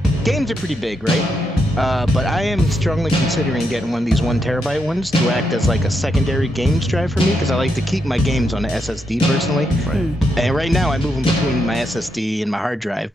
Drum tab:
HH |x-x-x-x-x-x-x-x-|x-x-x-x-x-x-x-x-|x-x-x-x-x-x-x-x-|
SD |----o-------o---|----o-------o---|----o------oo---|
BD |o-----o-o-o-----|o-----o-o-o-----|o-----o-o-o-----|